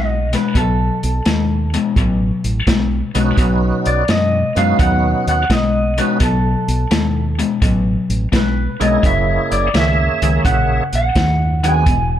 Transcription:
0.00 0.35 B1 medium
0.00 0.28 B2 medium
0.00 0.28 G#3 medium
0.00 0.35 D#5 medium
0.33 0.53 B2 medium
0.33 0.53 G#3 medium
0.33 0.55 B4 medium
0.33 snare soft
0.33 closed hi-hat medium
0.55 0.89 B1 medium
0.55 1.22 B2 medium
0.55 1.22 F#3 medium
0.55 1.71 A4 medium
0.55 kick medium
0.55 closed hi-hat medium
1.03 1.19 B1 medium
1.03 closed hi-hat medium
1.25 1.76 D#2 medium
1.25 1.69 B2 medium
1.25 1.69 G#3 medium
1.25 snare loud
1.25 closed hi-hat medium
1.74 1.94 B2 medium
1.74 1.95 G#3 medium
1.74 closed hi-hat medium
1.96 2.30 A1 medium
1.96 2.63 B2 medium
1.96 2.63 F#3 medium
1.96 kick loud
1.96 closed hi-hat medium
2.44 2.60 A1 medium
2.44 closed hi-hat medium
2.67 3.01 B1 medium
2.67 3.10 B2 medium
2.67 3.11 G#3 medium
2.67 kick medium
2.67 snare loud
2.67 closed hi-hat medium
3.14 3.31 B1 medium
3.14 3.36 B2 medium
3.14 3.36 G#3 medium
3.14 4.03 B3 medium
3.14 4.04 C#4 medium
3.14 4.04 D#4 medium
3.14 4.04 F#4 medium
3.14 closed hi-hat medium
3.37 3.71 B1 medium
3.37 4.04 B2 medium
3.37 4.04 F#3 medium
3.37 kick medium
3.37 closed hi-hat medium
3.85 4.02 B1 medium
3.85 4.07 D5 medium
3.85 closed hi-hat medium
4.08 4.42 F#2 medium
4.08 4.52 B2 medium
4.08 4.52 G#3 medium
4.08 4.54 D#5 medium
4.08 snare loud
4.08 closed hi-hat medium
4.55 4.72 F#2 medium
4.55 4.77 B2 medium
4.55 4.77 G#3 medium
4.55 5.45 B3 medium
4.55 5.45 C#4 medium
4.55 5.45 D#4 medium
4.55 5.45 F#4 medium
4.55 4.78 F5 medium
4.55 closed hi-hat medium
4.79 5.13 D#2 medium
4.79 5.45 B2 medium
4.79 5.45 F#3 medium
4.79 5.28 F#5 medium
4.79 kick loud
4.79 closed hi-hat medium
5.27 5.43 D#2 medium
5.27 5.49 F#5 medium
5.27 closed hi-hat medium
5.50 6.00 B1 medium
5.50 5.93 B2 medium
5.50 5.93 G#3 medium
5.50 6.00 D#5 medium
5.50 kick medium
5.50 snare loud
5.50 closed hi-hat medium
5.98 6.18 B2 medium
5.98 6.19 G#3 medium
5.98 6.18 B3 medium
5.98 6.18 C#4 medium
5.98 6.18 D#4 medium
5.98 6.19 F#4 medium
5.98 6.22 B4 medium
5.98 closed hi-hat medium
6.20 6.54 B1 medium
6.20 6.86 B2 medium
6.20 6.87 F#3 medium
6.20 7.37 A4 medium
6.20 kick loud
6.20 closed hi-hat medium
6.68 6.84 B1 medium
6.68 closed hi-hat medium
6.91 7.41 D#2 medium
6.91 7.34 B2 medium
6.91 7.34 G#3 medium
6.91 snare loud
6.91 closed hi-hat medium
7.39 7.59 B2 medium
7.39 7.60 G#3 medium
7.39 closed hi-hat medium
7.62 7.96 A1 medium
7.62 8.28 B2 medium
7.62 8.28 F#3 medium
7.62 kick medium
7.62 closed hi-hat medium
8.10 8.26 A1 medium
8.10 closed hi-hat medium
8.32 8.67 B1 medium
8.32 8.76 B2 medium
8.32 8.76 G#3 medium
8.32 8.84 B4 medium
8.32 kick medium
8.32 snare loud
8.32 closed hi-hat medium
8.80 8.96 B1 medium
8.80 9.01 B2 medium
8.80 9.01 G#3 medium
8.80 9.69 A#3 medium
8.80 9.69 C#4 medium
8.80 9.69 E4 medium
8.80 9.70 G#4 medium
8.80 9.03 D#5 medium
8.80 closed hi-hat medium
9.03 9.37 F#1 medium
9.03 9.69 F#2 medium
9.03 9.70 C#3 medium
9.03 9.49 E5 medium
9.03 kick loud
9.03 closed hi-hat medium
9.51 9.67 F#1 medium
9.51 9.75 D5 medium
9.51 closed hi-hat medium
9.73 10.08 C#2 medium
9.73 10.17 F#2 medium
9.73 10.18 D#3 medium
9.73 10.83 A#3 medium
9.73 10.83 C#4 medium
9.73 10.84 G#4 medium
9.73 10.83 E5 soft
9.73 10.45 E5 medium
9.73 snare medium
9.73 closed hi-hat medium
10.22 10.38 C#2 medium
10.22 10.43 F#2 medium
10.22 10.43 D#3 medium
10.22 closed hi-hat soft
10.45 10.79 A#1 medium
10.45 11.11 F#2 medium
10.45 11.12 C#3 medium
10.45 10.94 F#5 medium
10.45 kick loud
10.45 closed hi-hat medium
10.93 11.09 A#1 medium
10.93 11.61 F#5 medium
10.93 closed hi-hat medium
11.15 11.88 D#2 medium
11.15 11.59 F#2 medium
11.15 11.59 D#3 medium
11.15 kick medium
11.15 snare loud
11.15 closed hi-hat medium
11.63 11.84 F#2 medium
11.63 11.85 D#3 medium
11.63 11.84 B3 medium
11.63 11.84 D4 medium
11.63 11.85 F#4 medium
11.63 11.85 G#4 medium
11.63 12.19 G#5 medium
11.63 closed hi-hat medium
11.86 12.19 E1 medium
11.86 12.19 E2 medium
11.86 12.19 B2 medium
11.86 kick loud
11.86 closed hi-hat medium

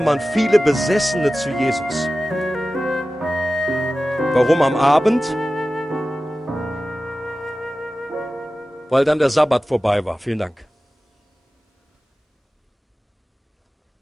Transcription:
0.00 0.70 A#1 soft
0.00 0.58 A#3 soft
0.00 0.18 C#5 medium
0.17 0.37 D#5 medium
0.34 0.69 C#4 soft
0.34 0.69 F4 soft
0.34 0.73 F5 medium
0.72 1.86 C#2 medium
0.72 1.35 D#5 medium
1.12 1.74 A#3 soft
1.34 1.54 C#5 medium
1.51 1.86 C#4 soft
1.51 1.86 F4 soft
1.51 1.93 F5 medium
1.90 3.16 D#2 medium
1.90 2.32 D#5 medium
2.31 3.02 F#3 soft
2.31 2.56 C#5 medium
2.55 2.77 A#4 medium
2.74 3.16 C4 soft
2.74 3.16 F#4 soft
2.74 3.00 C5 medium
3.21 6.45 F2 medium
3.21 3.91 D#5 medium
3.68 4.49 C3 soft
3.94 4.20 C#5 medium
4.18 4.67 D#3 soft
4.18 4.67 C4 soft
4.18 4.67 F#4 soft
4.18 4.74 C5 medium
4.71 5.24 D#3 soft
4.71 5.25 C4 soft
4.71 5.25 F#4 soft
4.71 6.50 A4 medium
5.28 5.88 D#3 soft
5.90 6.45 D#3 soft
5.90 6.45 C4 soft
5.90 6.45 F#4 soft
6.47 9.47 A#1 soft
6.47 9.47 F2 soft
6.47 9.51 A#4 medium
8.10 11.09 F4 soft
8.10 11.11 A#4 soft
8.10 11.13 C#5 soft

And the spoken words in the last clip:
man viele Besessene zu Jesus. Warum am Abend? Weil dann der Sabbat vorbei war. Vielen Dank.